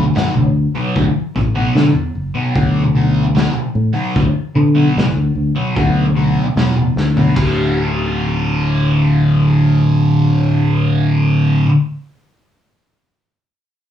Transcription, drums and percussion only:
0.16 snare, floor tom
0.96 kick
1.36 kick
1.77 snare
2.56 kick
3.37 snare
4.16 kick
4.98 snare
5.76 kick
6.57 snare
6.97 snare
7.17 floor tom
7.36 kick, crash

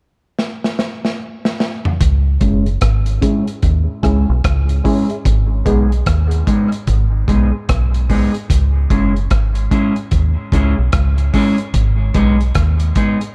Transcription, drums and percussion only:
0.39 snare
0.64 snare
0.79 snare
1.05 snare
1.45 snare
1.60 snare
1.85 floor tom
2.01 kick, closed hi-hat
2.41 kick, closed hi-hat
2.66 closed hi-hat
2.81 kick, cross-stick, closed hi-hat
3.06 closed hi-hat
3.22 kick, closed hi-hat
3.47 closed hi-hat
3.62 kick, closed hi-hat
4.03 kick, cross-stick, closed hi-hat
4.44 kick, cross-stick, closed hi-hat
4.69 closed hi-hat
4.85 kick, open hi-hat
5.10 closed hi-hat
5.25 kick, closed hi-hat
5.66 kick, closed hi-hat
5.92 closed hi-hat
6.06 kick, cross-stick, closed hi-hat
6.31 closed hi-hat
6.47 kick, closed hi-hat
6.72 closed hi-hat
6.87 kick, closed hi-hat
7.28 kick, closed hi-hat
7.69 kick, cross-stick, closed hi-hat
7.94 closed hi-hat
8.10 kick, open hi-hat
8.34 closed hi-hat
8.50 kick, closed hi-hat
8.90 kick, closed hi-hat
9.16 closed hi-hat
9.30 kick, cross-stick, closed hi-hat
9.55 closed hi-hat
9.71 kick, closed hi-hat
9.96 closed hi-hat
10.11 kick, closed hi-hat
10.52 kick, closed hi-hat
10.92 kick, cross-stick, closed hi-hat
11.18 closed hi-hat
11.34 kick, open hi-hat
11.58 closed hi-hat
11.74 kick, closed hi-hat
12.14 kick, closed hi-hat
12.40 closed hi-hat
12.55 kick, cross-stick, closed hi-hat
12.80 closed hi-hat
12.95 kick, closed hi-hat
13.21 closed hi-hat

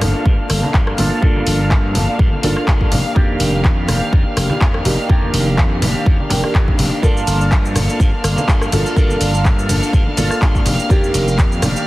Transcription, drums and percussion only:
0.01 cross-stick, open hi-hat, tambourine, low conga
0.14 tambourine
0.26 kick
0.50 cross-stick, open hi-hat
0.63 tambourine, high conga
0.74 kick, clap
0.87 cross-stick
0.98 open hi-hat, tambourine, low conga
1.11 tambourine
1.22 kick
1.36 high conga
1.47 open hi-hat, tambourine
1.60 tambourine
1.71 kick, clap
1.95 open hi-hat, tambourine, low conga
2.08 tambourine
2.19 kick
2.33 high conga
2.43 open hi-hat, tambourine, low conga
2.57 cross-stick, tambourine
2.68 kick, clap
2.81 kick
2.91 open hi-hat, tambourine, low conga
3.05 tambourine
3.16 kick
3.40 open hi-hat, tambourine
3.53 tambourine
3.64 kick, clap
3.88 cross-stick, open hi-hat, tambourine, low conga
4.01 tambourine
4.13 kick
4.37 cross-stick, open hi-hat, tambourine
4.50 tambourine, high conga
4.61 kick, clap
4.74 cross-stick
4.85 open hi-hat, tambourine, low conga
4.99 tambourine
5.09 kick
5.23 high conga
5.34 open hi-hat, tambourine
5.47 tambourine
5.58 kick, clap
5.82 open hi-hat, tambourine, low conga
5.96 tambourine
6.06 kick
6.20 high conga
6.30 open hi-hat, tambourine, low conga
6.43 cross-stick, tambourine
6.55 kick, clap
6.68 kick
6.79 open hi-hat, tambourine, low conga
6.92 tambourine
7.03 kick, shaker
7.17 shaker
7.27 open hi-hat, tambourine, shaker
7.40 tambourine, shaker
7.51 kick, clap, shaker
7.65 shaker
7.75 cross-stick, open hi-hat, tambourine, low conga, shaker
7.89 tambourine, shaker
7.99 kick, tambourine, shaker
8.24 cross-stick, open hi-hat, tambourine, shaker
8.37 tambourine, high conga, shaker
8.48 kick, clap, shaker
8.62 cross-stick, shaker
8.72 open hi-hat, tambourine, low conga, shaker
8.86 tambourine, shaker
8.96 kick, shaker
9.09 high conga, shaker
9.20 open hi-hat, tambourine, shaker
9.33 tambourine, shaker
9.45 kick, clap, tambourine, shaker
9.59 shaker
9.69 open hi-hat, tambourine, low conga, shaker
9.83 tambourine, shaker
9.93 kick, tambourine, shaker
10.06 high conga
10.17 open hi-hat, tambourine, low conga, shaker
10.31 cross-stick, tambourine, shaker
10.42 kick, clap, shaker
10.55 kick, shaker
10.66 open hi-hat, tambourine, low conga, shaker
10.79 tambourine, shaker
10.90 kick, tambourine, shaker
11.04 shaker
11.14 open hi-hat, tambourine, shaker
11.28 tambourine, shaker
11.38 kick, clap, shaker
11.52 shaker
11.62 cross-stick, open hi-hat, tambourine, low conga, shaker
11.76 tambourine, shaker

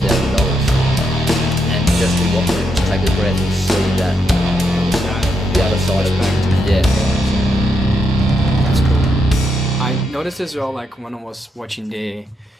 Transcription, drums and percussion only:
0.09 snare, ride
0.38 kick, ride
0.68 kick, ride
0.97 ride
1.27 snare, ride
1.57 ride
1.87 kick, crash
2.17 ride
2.47 snare, ride
2.77 kick, snare, ride
3.06 kick, ride
3.37 ride
3.68 snare, ride
3.98 ride
4.29 kick, ride
4.60 ride
4.92 snare, ride
5.23 kick, ride
5.55 kick, ride
5.88 ride
6.21 snare
6.35 high tom
6.51 mid tom
6.68 floor tom
6.83 kick, crash
7.17 high tom
7.27 high tom
7.36 high tom
7.46 high tom
7.54 high tom
7.64 high tom
7.73 mid tom
7.82 mid tom
7.92 mid tom
8.01 mid tom
8.10 mid tom
8.19 mid tom
8.29 mid tom
8.38 mid tom
8.48 mid tom
8.58 mid tom
8.66 floor tom
8.76 floor tom
8.85 floor tom
8.95 floor tom
9.04 floor tom
9.32 kick, crash

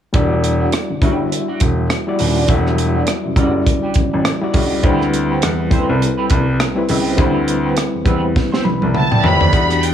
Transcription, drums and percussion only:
0.14 kick, closed hi-hat
0.44 closed hi-hat
0.72 cross-stick, closed hi-hat
1.02 kick, closed hi-hat
1.32 closed hi-hat
1.60 kick, closed hi-hat
1.90 cross-stick, closed hi-hat
2.19 open hi-hat
2.48 kick, closed hi-hat
2.67 cross-stick
2.78 closed hi-hat
3.07 cross-stick, closed hi-hat
3.36 kick, closed hi-hat
3.67 kick, closed hi-hat
3.94 kick, closed hi-hat
4.25 cross-stick, closed hi-hat
4.54 kick, open hi-hat
4.83 kick, closed hi-hat
5.01 cross-stick
5.14 closed hi-hat
5.42 cross-stick, closed hi-hat
5.71 kick, closed hi-hat
6.02 closed hi-hat
6.30 kick, closed hi-hat
6.60 cross-stick, closed hi-hat
6.89 open hi-hat
7.18 kick, closed hi-hat
7.48 closed hi-hat
7.77 cross-stick, closed hi-hat
8.06 kick, closed hi-hat
8.36 kick, snare
8.54 snare
8.65 high tom
8.82 high tom
8.95 mid tom
9.12 mid tom
9.24 floor tom
9.41 floor tom
9.53 kick, closed hi-hat
9.70 cross-stick, closed hi-hat
9.83 closed hi-hat

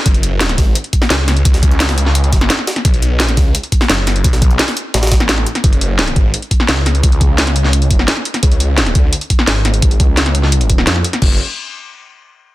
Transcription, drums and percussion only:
0.06 kick, closed hi-hat
0.14 closed hi-hat
0.23 closed hi-hat
0.41 snare, closed hi-hat
0.49 snare, closed hi-hat
0.58 kick, snare, closed hi-hat, open hi-hat
0.75 closed hi-hat
0.84 closed hi-hat
0.93 kick, closed hi-hat
1.02 snare
1.10 snare, closed hi-hat
1.28 snare, closed hi-hat
1.37 closed hi-hat
1.45 kick, closed hi-hat
1.54 snare, closed hi-hat
1.63 kick, closed hi-hat
1.71 closed hi-hat
1.80 snare, closed hi-hat
1.89 snare, closed hi-hat
1.98 closed hi-hat
2.06 snare
2.15 closed hi-hat
2.24 closed hi-hat
2.33 kick, snare, closed hi-hat
2.41 snare, closed hi-hat
2.50 snare, closed hi-hat
2.59 snare
2.67 snare, closed hi-hat
2.76 snare, closed hi-hat
2.85 kick, closed hi-hat
2.94 closed hi-hat
3.02 closed hi-hat
3.20 snare, closed hi-hat
3.28 snare, closed hi-hat
3.37 kick, snare, closed hi-hat, open hi-hat
3.55 closed hi-hat
3.63 closed hi-hat
3.72 kick, closed hi-hat
3.81 snare
3.90 snare, closed hi-hat
4.07 snare, closed hi-hat
4.16 closed hi-hat
4.24 kick, closed hi-hat
4.33 snare, closed hi-hat
4.42 kick, closed hi-hat
4.51 closed hi-hat
4.59 snare, closed hi-hat
4.68 snare, closed hi-hat
4.77 closed hi-hat
4.94 snare, closed hi-hat
5.03 snare, closed hi-hat
5.07 snare, closed hi-hat
5.12 kick, snare, closed hi-hat
5.20 snare, closed hi-hat
5.29 snare, closed hi-hat
5.38 snare
5.46 closed hi-hat
5.55 snare, closed hi-hat
5.64 kick, closed hi-hat
5.73 closed hi-hat
5.81 closed hi-hat
5.99 snare, closed hi-hat
6.08 snare, closed hi-hat
6.16 kick, closed hi-hat
6.34 closed hi-hat
6.42 closed hi-hat
6.51 kick, closed hi-hat
6.60 snare
6.69 snare, closed hi-hat
6.86 snare, closed hi-hat
6.95 closed hi-hat
7.03 kick, closed hi-hat
7.12 closed hi-hat
7.21 kick, closed hi-hat
7.38 snare, closed hi-hat
7.47 snare, closed hi-hat
7.56 closed hi-hat
7.64 snare
7.73 closed hi-hat
7.82 closed hi-hat
7.91 kick, closed hi-hat
7.99 snare
8.08 snare, closed hi-hat
8.17 snare
8.25 closed hi-hat
8.34 snare, closed hi-hat
8.43 kick, closed hi-hat
8.52 closed hi-hat
8.60 closed hi-hat
8.78 snare, closed hi-hat
8.86 snare, closed hi-hat
8.95 kick, closed hi-hat
9.13 closed hi-hat
9.21 closed hi-hat
9.30 kick, closed hi-hat
9.39 snare
9.47 snare, closed hi-hat
9.65 snare, closed hi-hat
9.74 closed hi-hat
9.82 kick, closed hi-hat
9.91 closed hi-hat
10.00 kick, closed hi-hat
10.17 snare, closed hi-hat
10.26 snare, closed hi-hat
10.35 closed hi-hat
10.43 snare
10.52 closed hi-hat
10.61 closed hi-hat
10.70 kick, closed hi-hat
10.78 snare
10.87 snare, closed hi-hat
10.96 snare
11.04 closed hi-hat
11.13 snare, closed hi-hat
11.22 kick, crash

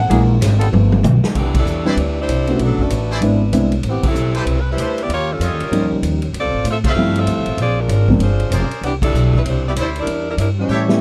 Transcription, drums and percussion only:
0.11 ride
0.42 snare, hi-hat pedal, ride
0.61 ride
0.73 high tom
0.92 high tom
1.04 hi-hat pedal, mid tom
1.24 snare
1.35 kick, crash
1.54 kick, crash
1.66 hi-hat pedal
1.97 ride
2.29 hi-hat pedal, ride
2.47 ride
2.59 ride
2.79 kick
2.90 hi-hat pedal, ride
3.22 ride
3.53 hi-hat pedal, ride
3.72 ride
3.83 ride
4.03 kick, crash
4.15 hi-hat pedal
4.35 ride
4.47 ride
4.78 hi-hat pedal, ride
4.98 ride
5.10 ride
5.41 hi-hat pedal, ride
5.60 ride
5.73 ride
6.03 hi-hat pedal, ride
6.22 ride
6.34 ride
6.65 hi-hat pedal, ride
6.84 kick, crash
7.16 ride
7.27 hi-hat pedal, ride
7.46 ride
7.58 ride
7.89 hi-hat pedal, ride
8.08 kick
8.20 ride
8.40 ride
8.52 hi-hat pedal, ride
8.71 ride
8.83 ride
9.02 kick, crash
9.15 hi-hat pedal
9.33 kick
9.46 ride
9.76 hi-hat pedal, ride
9.96 ride
10.07 ride
10.38 hi-hat pedal, ride
10.89 snare

